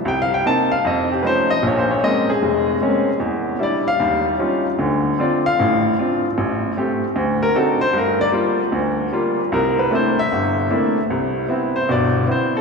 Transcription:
X:1
M:4/4
L:1/16
Q:"Swing" 1/4=152
K:Cmix
V:1 name="Grand piano"
(3g2 f2 g2 a2 f2 _e2 G2 [=Bc]2 e2 | (3_d2 c2 d2 _e2 _A8- A2 | z4 d2 f4 z6 | z4 d2 f4 z6 |
z8 z2 B2 A2 c2 | B2 d2 z12 | B2 =B2 c2 e8- e z | [K:C] z6 c2 d4 c2 A2 |]
V:2 name="Grand piano"
C,,4 [B,C_E]2 z2 F,,4 [F,A,_DE]2 z2 | [B,,,B,,]4 [_A,B,C_D]2 z2 F,,,4 [A,B,CD]2 z2 | E,,4 [G,DE]2 z2 [_E,,G,]4 [G,_D_EF]2 z2 | [D,,D,]4 [CDF]2 z2 [A,,,A,,]4 [CDF]2 z2 |
A,,,4 [A,CG]2 z2 D,,4 [CD_E^F]2 z2 | G,,4 [G,B,F]2 z2 D,,4 [G,B,F]2 z2 | C,,4 [A,B,CDE]2 z2 G,,,4 [A,B,CDE]2 z2 | [K:C] C,,4 [B,CE]2 z2 [G,,,B,,]4 [B,CE]2 z2 |]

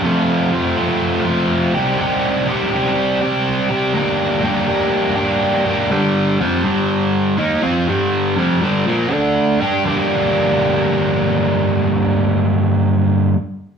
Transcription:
X:1
M:4/4
L:1/8
Q:1/4=122
K:Gm
V:1 name="Overdriven electric guitar" clef=bass
[F,,C,F,A,CF]2 [F,A,CF] [F,A,CF]2 [F,A,CF]2 [C,E,G,CG] | [C,E,G,CG]2 [E,G,CG] [G,CG]2 [G,CG]2 [G,CG] | [G,,D,G,B,DG]2 [G,B,DG] [G,B,DG]2 [G,B,DG]2 [G,B,DG] | [G,,D,G,]2 [F,,C,F,] [G,,D,G,]3 [E,B,E] [F,CF] |
[G,,D,G,]2 [F,,C,F,] [G,,D,G,] [B,,F,B,] [D,A,D]2 [G,DG] | [G,,D,G,B,DG]8- | [G,,D,G,B,DG]8 |]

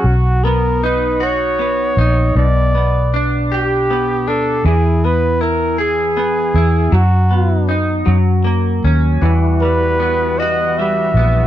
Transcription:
X:1
M:6/8
L:1/8
Q:3/8=52
K:B
V:1 name="Flugelhorn"
F A B c3 | =d2 z =G2 =A | G B A G3 | F2 z4 |
z B2 d e2 |]
V:2 name="Clean electric guitar"
z B, D F B, D | B,, B, =D =G B, D | E, B, E G B, E | F, B, D F, A, C |
E, =G, B, F G, B, |]
V:3 name="Tonewheel organ"
z6 | z6 | z6 | z6 |
[E,=G,B,F]6 |]
V:4 name="Fingered electric bass" clef=bass
B,,,4- B,,, A,,, | B,,,4- B,,, =D,, | E,,4- E,, E,, | F,,3 F,,2 D,, |
E,,4- E,, A,,, |]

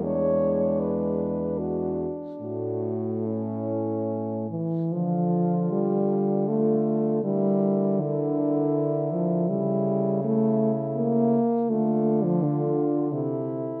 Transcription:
X:1
M:3/4
L:1/16
Q:1/4=80
K:Dm
V:1 name="French horn"
^c4 =B4 ^F2 z2 | ^F4 E4 z4 | A8 A4 | B4 B8 |
A4 A6 z2 | A4 A8 |]
V:2 name="French horn"
D12- | D2 z2 ^C6 z2 | F8 F4 | E4 E8 |
E4 E6 z2 | F4 F4 E4 |]
V:3 name="French horn" clef=bass
^G,8- G,2 z2 | A,8- A,2 E,2 | F,4 G,4 A,4 | G,4 D,6 F,2 |
G,4 A,3 z B,4 | A,3 F, D,6 z2 |]
V:4 name="French horn" clef=bass
E,,8- E,,2 z2 | A,,8- A,,2 z2 | D,12 | D,12 |
^C,8- C,2 z2 | D,8 C,4 |]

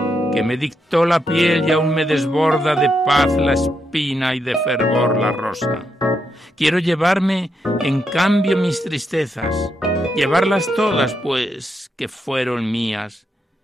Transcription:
X:1
M:4/4
L:1/16
Q:"Swing" 1/4=147
K:Ebm
V:1 name="Hollow-body jazz guitar"
[Cc]4 z12 | [Ee]4 [Dd]4 [Ff]2 [Gg]4 [Dd]2- | [Dd]4 z8 e2 d2 | ^d2 =B4 z8 z2 |
z12 =d2 _d2 | e2 B4 z8 z2 | e d c B A B =A c B c =d e d2 z2 |]
V:2 name="Tonewheel organ" clef=bass
[A,,E,G,C]4 z8 [A,,E,G,CB]4 | z12 z2 [E,,E,G,DF]2- | [E,,E,G,DF]4 z8 z2 [C,G,=A,DE]2- | [C,G,=A,DE]4 z2 [=B,,^F,A,D^D]2 z2 [B,,F,A,_D^D]2 z4 |
z8 z2 [B,,F,A,C=D]2 z4 | z12 [E,,E,G,DF]2 z2 | [F,,F,A,CE]2 z8 [B,,F,A,C=D]2 z4 |]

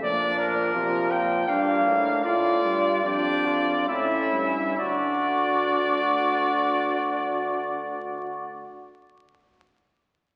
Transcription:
X:1
M:3/4
L:1/8
Q:1/4=64
K:Dm
V:1 name="Trumpet"
d B2 g f2 | d2 d2 e2 | d6- | d6 |]
V:2 name="Flugelhorn"
D2 F2 B,2 | F2 G F E2 | ^F6- | ^F6 |]
V:3 name="Trombone"
F,2 F,2 D2 | F2 D2 ^C2 | D6- | D6 |]
V:4 name="Bass trombone" clef=bass
B,,2 C, B,, G,, A,, | A,, G,, F,,2 A,, G,, | D,,6- | D,,6 |]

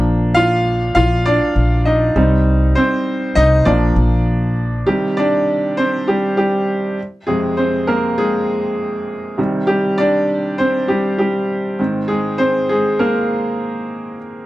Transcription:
X:1
M:4/4
L:1/16
Q:1/4=100
K:Cm
V:1 name="Upright piano"
z2 [Ff]4 [Ff]2 [Dd]4 [Ee]3 z | z2 [Cc]4 [Ee]2 d6 z2 | G2 [Dd]4 [Cc]2 [G,G]2 [G,G]4 z2 | A2 [Cc]2 [B,B]2 [A,A]8 z2 |
[G,G]2 [Dd]4 [Cc]2 [G,G]2 [G,G]4 z2 | [A,A]2 [Cc]2 [A,A]2 [B,B]8 z2 |]
V:2 name="Upright piano" clef=bass
[F,B,D]4 z8 z2 [G,CE]2- | [G,CE]8 [F,B,D]8 | [C,E,G,]2 z12 z2 | [F,,C,A,]2 z12 [C,E,G,]2 |
z12 z2 [A,,E,C]2- | [A,,E,C]12- [A,,E,C]2 z2 |]
V:3 name="Upright bass" clef=bass
B,,,6 B,,,3 z B,,,4 C,,2- | C,,2 z4 C,,2 B,,,2 B,,,6 | z16 | z16 |
z16 | z16 |]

